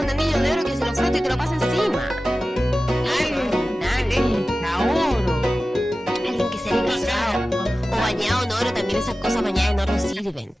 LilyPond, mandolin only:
\new Staff \with { instrumentName = "Mandolin" } { \time 4/4 \key b \major \tempo 4 = 189 r4 <ais fis' cis'' fis''>8 r4. <ais fis' cis'' fis''>8 r8 | r4 <b fis' dis'' b''>8 r4. <b fis' dis'' b''>8 r8 | r4 <b fis' dis'' b''>8 r4. <b fis' dis'' b''>8 r8 | r4 <ais fis' cis'' fis''>8 r4. <ais fis' cis'' fis''>8 r8 |
r4 <b fis' dis'' b''>8 r4. <b fis' dis'' b''>8 r8 | r4 <ais fis' cis'' fis''>8 r4. <ais fis' cis'' fis''>8 r8 | r4 <b fis' dis'' b''>8 r4. <b fis' dis'' b''>8 r8 | r4 <ais fis' cis'' fis''>8 r4. <ais fis' cis'' fis''>8 r8 | }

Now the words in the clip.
un anillo de oro que se lo frote y te lo pase encima. Es que tenga oro. Alguien que se haya acá, casado. O bañado en oro, también esas cosas bañadas en oro sirven.